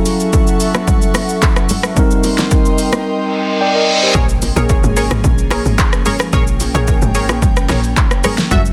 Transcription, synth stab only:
4.15 4.25 G#4 loud
4.15 4.25 A#4 medium
4.15 4.26 C#5 loud
4.56 4.93 G#4 medium
4.56 4.94 A#4 medium
4.56 4.94 C#5 medium
4.96 5.22 G#4 medium
4.96 5.22 A#4 medium
4.96 5.22 C#5 medium
5.51 5.62 G#4 medium
5.51 5.62 A#4 medium
5.51 5.62 C#5 medium
6.06 6.16 G#4 medium
6.06 6.16 A#4 medium
6.06 6.17 C#5 medium
6.33 6.44 G#4 loud
6.33 6.44 A#4 medium
6.33 6.44 C#5 loud
6.74 7.12 G#4 medium
6.74 7.12 A#4 medium
6.74 7.12 C#5 medium
7.15 7.40 G#4 medium
7.15 7.40 A#4 medium
7.15 7.40 C#5 medium
7.69 7.80 G#4 medium
7.69 7.80 A#4 medium
7.69 7.80 C#5 medium
8.24 8.34 G#4 medium
8.24 8.35 A#4 medium
8.24 8.35 C#5 medium
8.51 8.62 F#4 loud
8.51 8.62 A4 medium
8.51 8.62 E5 loud

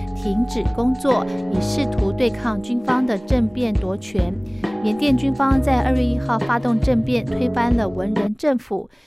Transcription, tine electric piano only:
0.00 0.12 F#3 medium
0.00 0.12 C#4 medium
0.00 0.13 G#4 medium
0.00 0.13 A4 medium
0.00 0.13 F#5 loud
0.00 0.19 G#5 medium
0.24 0.50 F#5 medium
0.51 0.65 A5 medium
0.65 1.06 F#5 medium
1.10 1.54 F#3 medium
1.10 1.54 C#4 medium
1.10 1.55 G#4 medium
1.10 1.55 A4 medium
1.10 1.55 C#5 medium
1.10 1.52 E5 medium
1.53 3.20 G#3 loud
1.53 3.21 D#4 medium
1.53 3.21 F#4 medium
1.53 3.21 B4 medium
1.53 1.95 D#5 medium
1.53 3.22 G#5 loud
4.63 5.46 G#3 medium
4.63 5.47 D#4 medium
4.63 5.47 F#4 medium
4.63 5.47 B4 medium
4.63 4.73 G5 medium
4.73 5.51 G#5 medium
5.52 7.18 C#3 medium
5.52 7.19 C#4 medium
5.52 7.19 E4 medium
5.52 7.19 B4 medium
5.52 7.20 D#5 loud
7.28 8.11 F#3 medium
7.28 8.11 C#4 medium
7.28 8.12 G#4 medium
7.28 8.12 A4 medium
7.28 8.13 E5 loud
8.17 8.28 F#3 medium
8.17 8.28 C#4 medium
8.17 8.28 G#4 medium
8.17 8.28 A4 medium
8.17 8.28 E5 medium

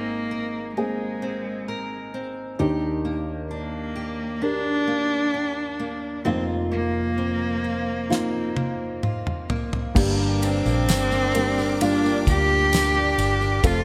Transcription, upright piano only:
0.00 2.10 G#1 soft
0.00 2.10 G#2 soft
0.00 0.23 A#3 medium
0.00 0.23 C4 medium
0.00 0.23 G#4 medium
0.77 2.50 A#3 medium
0.77 2.51 C4 soft
0.77 2.51 G#4 medium
2.59 6.22 D#2 medium
2.59 6.22 D#3 medium
2.59 4.33 D4 medium
2.59 4.33 D#4 medium
2.59 4.33 G4 medium
4.42 6.17 D4 medium
4.42 6.17 G4 soft
4.42 6.17 A#4 medium
6.25 9.91 F1 soft
6.25 9.91 F2 soft
6.25 8.00 A#3 medium
6.25 8.00 D#4 medium
6.25 8.01 F4 medium
8.09 9.86 A#3 medium
8.09 9.86 D#4 medium
8.09 9.87 F4 medium
9.95 11.30 G2 medium
9.95 11.27 G3 medium
9.95 11.27 A#3 medium
9.95 11.27 D4 medium
9.95 11.28 G4 medium
11.34 11.78 G3 medium
11.34 11.78 A#3 medium
11.34 11.79 D4 medium
11.34 11.79 A#4 medium
11.81 13.55 G3 medium
11.81 13.55 A#3 medium
11.81 13.55 D4 medium
11.81 13.55 F4 medium
13.63 13.84 A3 medium
13.63 13.84 C4 medium
13.63 13.84 F4 medium
13.63 13.84 A4 medium

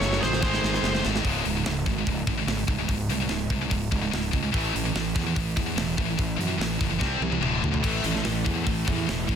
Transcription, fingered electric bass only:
0.00 0.19 F#1 medium
0.23 0.41 A1 medium
0.43 0.61 G#1 loud
0.63 0.81 G#1 medium
0.83 1.02 F#1 medium
1.05 1.23 G#1 medium
1.25 1.41 C#1 medium
1.46 1.62 C#1 medium
1.66 1.83 C#1 medium
1.86 2.03 G#1 medium
2.07 2.24 C#1 medium
2.27 2.44 G#1 medium
2.46 2.64 G#1 medium
2.68 2.85 C#1 medium
2.89 3.06 C#1 medium
3.08 3.26 C2 medium
3.29 3.47 C#1 medium
3.50 3.68 C2 medium
3.71 3.89 C#1 medium
3.92 4.09 C#1 medium
4.12 4.30 C#1 medium
4.33 4.50 C#2 medium
4.54 4.71 A1 loud
4.75 4.92 A1 medium
4.95 5.12 A1 medium
5.15 5.33 E2 medium
5.36 5.54 A1 loud
5.57 5.74 E2 medium
5.76 5.94 E1 medium
5.98 6.15 A1 medium
6.19 6.36 A1 medium
6.38 6.56 F#2 medium
6.59 6.77 A1 medium
6.80 6.98 F#1 medium
7.01 7.18 C2 medium
7.20 7.38 C2 medium
7.41 7.59 D1 medium
7.61 7.79 D2 medium
7.84 8.01 A1 medium
8.04 8.21 A1 medium
8.25 8.42 A1 medium
8.46 8.63 E2 medium
8.67 8.84 A1 medium
8.88 9.05 E2 medium
9.08 9.25 E1 medium
9.29 9.36 A1 medium

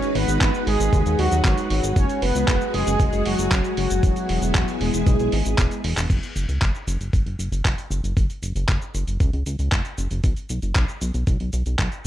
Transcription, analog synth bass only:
0.15 0.25 G#1 loud
0.28 0.38 G#1 medium
0.41 0.51 G#1 loud
0.67 0.77 G#1 medium
0.80 0.90 G#1 medium
0.93 1.03 D#2 loud
1.06 1.16 D#2 medium
1.19 1.29 D#2 medium
1.32 1.42 D#2 medium
1.44 1.55 G#1 loud
1.71 1.81 G#1 medium
1.83 1.93 G#1 medium
1.96 2.06 F#1 loud
2.22 2.32 F#1 loud
2.35 2.45 C#2 medium
2.48 2.58 F#1 loud
2.74 2.84 F#1 medium
2.87 2.97 F#1 medium
3.00 3.10 F#1 loud
3.13 3.23 F#1 medium
3.26 3.36 F#1 medium
3.39 3.49 F#1 medium
3.51 3.61 F#1 loud
3.77 3.87 F#1 medium
3.90 4.00 F#1 medium
4.03 4.13 E1 loud
4.29 4.39 E1 loud
4.42 4.52 E1 medium
4.55 4.65 E1 loud
4.81 4.91 E1 loud
4.94 5.04 E1 medium
5.07 5.17 B1 loud
5.20 5.30 B1 medium
5.33 5.43 G#1 medium
5.46 5.56 G#1 medium
5.58 5.68 E1 loud
5.84 5.94 E1 loud
5.97 6.07 E1 medium
6.10 6.20 F#1 medium
6.36 6.46 F#1 loud
6.49 6.59 C#2 medium
6.62 6.72 F#1 loud
6.87 6.98 F#1 medium
7.00 7.10 F#1 medium
7.13 7.23 F#1 loud
7.26 7.36 F#1 medium
7.39 7.49 F#1 medium
7.52 7.62 F#1 medium
7.65 7.75 F#1 loud
7.90 8.01 F#1 medium
8.04 8.14 F#1 medium
8.17 8.27 F#1 loud
8.42 8.53 F#1 medium
8.55 8.66 F#1 medium
8.69 8.79 F#1 loud
8.95 9.05 F#1 medium
9.07 9.17 F#1 medium
9.20 9.30 C#2 loud
9.33 9.43 C#2 medium
9.46 9.56 C#2 medium
9.59 9.69 C#2 medium
9.72 9.82 F#1 loud
9.98 10.08 F#1 medium
10.11 10.21 F#1 medium
10.24 10.34 B1 loud
10.50 10.60 B1 medium
10.63 10.73 F#1 medium
10.76 10.86 B1 loud
11.01 11.12 B1 medium
11.14 11.24 B1 medium
11.27 11.37 B1 loud
11.40 11.50 B1 medium
11.53 11.63 B1 medium
11.66 11.76 B1 medium
11.79 11.89 B1 loud

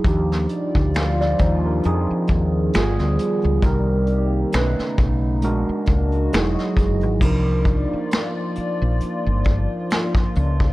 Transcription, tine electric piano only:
0.05 1.80 F3 medium
0.05 0.93 D4 medium
0.05 0.94 D#4 medium
0.05 0.94 G4 medium
0.95 1.18 F5 medium
1.21 1.39 F4 medium
1.21 1.39 D5 medium
1.41 1.64 D#4 medium
1.41 1.63 C5 medium
1.66 2.08 D4 medium
1.66 2.07 A#4 medium
1.85 2.74 F3 medium
1.85 2.74 C4 medium
1.85 2.74 D#4 medium
1.85 2.75 G#4 medium
2.74 3.63 G3 medium
2.74 3.64 B3 medium
2.74 3.64 F4 medium
2.74 3.64 G#4 medium
3.64 4.53 G3 medium
3.64 4.53 C4 medium
3.64 4.53 D#4 medium
3.64 4.54 A#4 medium
4.53 5.42 A3 medium
4.53 5.43 C#4 medium
4.53 4.60 D4 medium
4.53 5.43 B4 medium
4.61 5.46 D#4 medium
5.43 6.32 G#3 medium
5.43 6.32 D4 medium
5.43 6.32 F#4 medium
5.43 6.33 A#4 medium
6.32 7.22 F#3 medium
6.32 7.22 D#4 medium
6.32 7.22 E4 medium
6.32 7.22 G#4 medium
7.22 10.72 F3 medium
7.22 10.72 D4 medium
7.22 10.72 D#4 medium
7.22 10.72 A#4 medium

